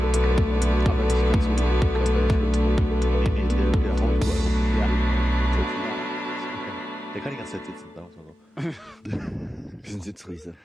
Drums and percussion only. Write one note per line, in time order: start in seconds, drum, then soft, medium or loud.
0.14 closed hi-hat medium
0.38 kick medium
0.62 closed hi-hat medium
0.86 kick loud
1.10 closed hi-hat medium
1.34 kick medium
1.58 closed hi-hat medium
1.82 kick medium
2.06 closed hi-hat medium
2.30 kick medium
2.54 closed hi-hat medium
2.78 kick medium
3.02 closed hi-hat medium
3.26 kick medium
3.50 closed hi-hat medium
3.74 kick medium
3.98 closed hi-hat medium
4.22 kick medium
4.22 floor tom medium
4.22 crash medium